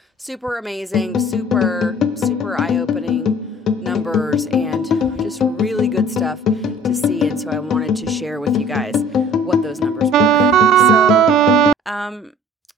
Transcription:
0.94 A3
1.15 B3
1.33 A3
1.51 B3
1.61 A3
1.81 A3
2.01 D4
2.22 B3
2.40 D4
2.58 D4
2.69 B3
2.89 D4
3.08 B3
3.26 A3
3.66 A3
3.86 B3
3.95 A3
4.14 A3
4.33 D4
4.53 C4
4.73 E4
4.91 E4
5.01 C4
5.19 E4
5.41 C4
5.59 A3
5.79 B3
5.97 A3
6.16 B3
6.46 A3
6.64 D4
6.85 B3
7.04 D4
7.21 D4
7.30 B3
7.52 D4
7.71 B3
7.89 A3
8.07 B3
8.47 B3
8.55 A3
8.75 A3
8.94 D4
9.15 C4
9.33 E4
9.53 E4
9.82 E4
10.01 C4
10.13 D4
10.20 A3
10.40 B3
10.53 F#4
10.61 A3
10.71 F#4
10.80 B3
10.89 A3
11.09 A3 E4
11.28 D4
11.47 B3
11.66 D4

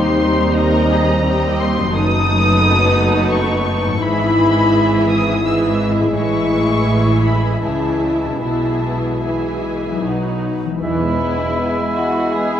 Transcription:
Already playing: D#2 D#3 G3 C4 D#4 G4 C5 C6
0.22 D#4
0.56 G3 A#4 D#5 A#5
0.92 G#4
1.26 G3 C4 G4 D#5
1.61 C6
1.77 F#2
1.82 B3
1.86 D#4
1.91 F#1 F#2 F#3 A3 B3 D#4 A4 B4
1.95 D#6
3.33 C#6
3.86 G#2
3.90 B3
3.94 E4
3.99 E3 G#4
4.03 G#1 G#2 G#3 E4 G#4 E5 B5
5.10 D#6
5.45 E3 E4 G#4 E5 E6
5.99 A2
6.04 G#3
6.08 E4
6.13 A2 C#5 C#6
6.17 A1 E3 E4 G#4 E5
7.25 B5
7.63 C#2 C#3 E3 E4 G#4 E5 A5
8.25 B2
8.29 G#3
8.34 E4
8.38 B4
8.42 B1 B2 E3 G#3 E4 G#4 E5 A5
9.24 E3 E4 G#4 E5 G#5
9.87 B2
9.92 F#3
9.96 D#4
10.00 F#3 D#4 B4
10.05 B1 B2 F#3 D#4 F#4 B4
10.65 E3
10.69 G#3
10.74 E4
10.79 E2 B4 G#5 B5
10.83 E1 E3 G#3 B3 E4 E5
11.02 G#3
11.21 B3
11.40 E4
11.59 B3
11.78 G#3
11.96 E3 F#4
12.16 G#3
12.34 B3 G#4
12.53 E4

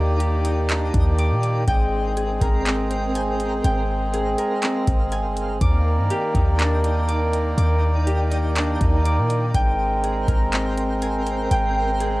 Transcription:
Already playing: D#2 D#3 A#3 D4 D#4 G4 D5 G5 D6
0.20 G4, closed hi-hat
0.44 D#4, closed hi-hat
0.69 D4, clap, closed hi-hat
0.94 D#2, kick, closed hi-hat
1.19 D6, closed hi-hat
1.31 A#2
1.43 closed hi-hat
1.68 G#1 G#3 C4 G#4 A#4 G5, kick, closed hi-hat
2.17 G#4, closed hi-hat
2.41 G#1 A#4, kick, closed hi-hat
2.66 C4, clap, closed hi-hat
2.91 closed hi-hat
3.15 G#5, closed hi-hat
3.40 closed hi-hat
3.64 G#1 G#4 F5 G5, closed hi-hat
4.14 G#4, closed hi-hat
4.38 A#4, closed hi-hat
4.63 C4, clap, closed hi-hat
4.87 G#1, kick, closed hi-hat
5.12 G#5, closed hi-hat
5.24 G1
5.37 closed hi-hat
5.61 D#2 D#3 A#3 D#4 A#4 D5 G5 D6, kick, closed hi-hat
5.98 G2
6.10 G4, closed hi-hat
6.35 D#2 D#4, kick, closed hi-hat
6.59 D4, clap, closed hi-hat
6.84 closed hi-hat
7.08 D6, closed hi-hat
7.33 closed hi-hat
7.58 D#2 D6, closed hi-hat
8.07 G4, closed hi-hat
8.31 D#4, closed hi-hat
8.56 D4, clap, closed hi-hat
8.81 D#2, kick, closed hi-hat
9.05 D6, closed hi-hat
9.18 A#2
9.30 closed hi-hat
9.54 G#1 G#3 C4 A#4 G5, kick, closed hi-hat
10.03 G#4, closed hi-hat
10.28 G#1 A#4, kick, closed hi-hat
10.53 C4, clap, closed hi-hat
10.78 closed hi-hat
11.02 G#5, closed hi-hat
11.27 closed hi-hat
11.51 G#1 G5, closed hi-hat
12.00 G#4, closed hi-hat

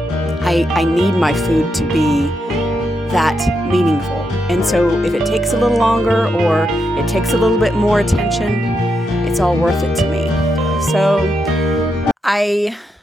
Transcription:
0.08 D#2 D#3 G3 A#3 D#4 G4
0.12 D#5
0.23 A#3 D#4 G4
0.39 D#2 G3 A#3 D#4 G4
0.54 A#3 D#4 G4
0.69 D#3 G3 A#3 D#4 G4
0.99 G2 G3 A#3 D#4 G4 A#4
1.14 A#3 D#4 G4
1.28 A#1 A#2 D3 F3 A#3 D4 F4 G4 A#4
1.32 D5
1.45 A#1
1.60 F3 A#3 D4 G4
1.74 F1 F3 A#3 D4 G4
1.90 G1 A#2 D3 F3 A#3 D4 G4 A#4
2.04 F3 A#3 D4 G4
2.19 F1 F3 A#3 D4 G4
2.47 G1 G2 D3 G3 A#3 D4 G4 A#4 D5
2.79 G1 G3 A#3 D4 G4
3.09 G2 D3 G3 A#3 D4 G4
3.16 G#4
3.40 F4
3.54 G3 A#3 D4 G4
3.70 G2 G4
3.84 G3 A#3 D4 G4
4.00 G1 G3 A#3 D4 G4
4.29 G1 G2 D3 G3 A#3 D4 G4
4.57 G#1 G#3 D#4 F4 A#4 C5
4.68 C5
4.74 D#4 F4 C5
4.89 G#3 D#4 F4 C5
5.18 G#1 G#3 D#4 F4 C5 D5
5.48 G#3 D#4 F4 C5
5.80 C5
5.94 D#4 F4 C5
6.09 G#2 A#4
6.23 D#4 F4 C5
6.39 G#2 G#3 D#4 F4 G#4 C5
6.68 G#1 G#3 D#4 F4 A#4 C5
6.96 A#1 F3 A#3 D4 F4
7.00 A#4 D5
7.13 F3 A#3 D4 A#4
7.29 A#2 D3 F3 A#3 D4 A#4
7.58 A#1 F3 A#3 D4 A#4
7.87 A#2 D3 F3 A#3 D4 A#4
8.19 F4
8.33 F3 A#3 D4 A#4
8.47 A#2 G4
8.63 F3 A#3 D4 A#4
8.77 A#2 F3 A#3 D4 A#4
9.07 A#1 A#2 D3 F3 A#3 D4 A#4
9.37 D2 F3 A#3 D4 A#4
9.52 F3 A#3 D4 A#4
9.66 D#2 D#3 G3 A#3 D#4 G4 G5
9.97 D#2 G3 A#3 D#4 G4 D5
10.27 D#3 G3 A#3 D#4 G4
10.58 C5
10.72 A#3 D#4 G4
10.87 D#3 A#4
11.02 A#3 D#4 G4
11.17 D#2 G3 A#3 D#4 G4
11.45 D#2 D#3 G3 A#3 D#4 G4 D#5
11.76 F1 G3 A#3 D#4 G4
11.92 A#3 D#4 G4
12.04 G1 G2 A#2 D3 G3 A#3 D4 G5
12.08 D3 A#3 D4 G4 A#4

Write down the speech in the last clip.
I I need my food to be that meaningful. And so if it takes a little longer or it takes a little bit more attention, it's all worth it to me. So I